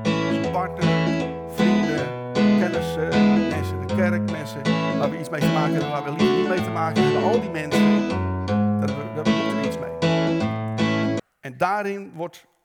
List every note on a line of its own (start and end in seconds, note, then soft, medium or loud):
0.00 0.40 A2 medium
0.05 0.29 E3 medium
0.05 0.29 A3 medium
0.05 0.29 C#4 loud
0.05 0.28 E4 loud
0.30 0.44 C#4 medium
0.30 0.43 E4 medium
0.44 1.18 E2 medium
0.81 1.05 E3 loud
0.81 1.06 A3 loud
0.81 1.06 C#4 loud
0.81 1.05 E4 loud
1.06 1.20 C#4 medium
1.06 1.20 E4 medium
1.20 1.94 E2 medium
1.58 1.82 D3 medium
1.58 1.82 G#3 medium
1.58 1.82 B3 loud
1.58 1.82 E4 loud
1.83 1.97 B3 medium
1.83 1.96 E4 medium
1.98 2.71 B2 medium
2.35 2.59 D3 medium
2.35 2.59 G#3 medium
2.35 2.60 B3 loud
2.35 2.59 E4 loud
2.60 2.74 B3 soft
2.60 2.73 E4 medium
2.73 3.48 E2 medium
3.12 3.36 D3 medium
3.12 3.36 G#3 medium
3.12 3.36 B3 medium
3.12 3.35 E4 loud
3.36 3.51 B3 soft
3.36 3.50 E4 medium
3.51 3.88 F#2 medium
3.89 4.26 G#2 medium
4.28 5.02 A2 medium
4.65 4.89 E3 medium
4.65 4.89 A3 medium
4.65 4.89 C#4 loud
4.65 4.89 E4 medium
4.90 5.05 C#4 medium
4.90 5.04 E4 medium
5.03 5.78 E2 medium
5.41 5.65 E3 loud
5.41 5.66 A3 medium
5.41 5.66 C#4 medium
5.41 5.65 E4 medium
5.66 5.81 C#4 soft
5.66 5.80 E4 medium
5.81 6.18 D3 medium
6.19 6.43 D3 medium
6.19 6.43 A3 loud
6.19 6.44 D4 medium
6.19 6.42 F#4 medium
6.43 6.58 D4 medium
6.43 6.57 F#4 medium
6.57 7.32 A2 loud
6.96 7.20 D3 loud
6.96 7.20 A3 loud
6.96 7.20 D4 loud
6.96 7.19 F#4 loud
7.20 7.34 D4 soft
7.20 7.33 F#4 medium
7.33 8.08 E2 medium
7.71 7.96 D3 medium
7.71 7.96 G#3 loud
7.71 7.96 B3 medium
7.71 7.95 E4 loud
7.96 8.11 B3 medium
7.96 8.10 E4 medium
8.10 8.47 F#2 medium
8.48 8.85 G#2 medium
8.88 9.61 A2 medium
9.25 9.49 E3 medium
9.25 9.49 A3 loud
9.25 9.50 C#4 medium
9.25 9.49 E4 loud
9.50 9.64 C#4 medium
9.50 9.63 E4 medium
9.63 10.37 E2 medium
10.02 10.26 E3 loud
10.02 10.26 A3 loud
10.02 10.26 C#4 loud
10.02 10.26 E4 loud
10.27 10.41 C#4 medium
10.27 10.40 E4 medium
10.40 11.14 A2 medium
10.78 11.02 E3 medium
10.78 11.02 A3 medium
10.78 11.02 C#4 loud
10.78 11.01 E4 loud
11.03 11.17 C#4 soft
11.03 11.16 E4 medium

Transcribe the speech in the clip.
Onze partner, vrienden, kennissen, mensen in de kerk, mensen waar we iets mee te maken hebben, waar we liever niet mee te maken hebben. Al die mensen, daar, we, moeten we iets mee. En daarin wordt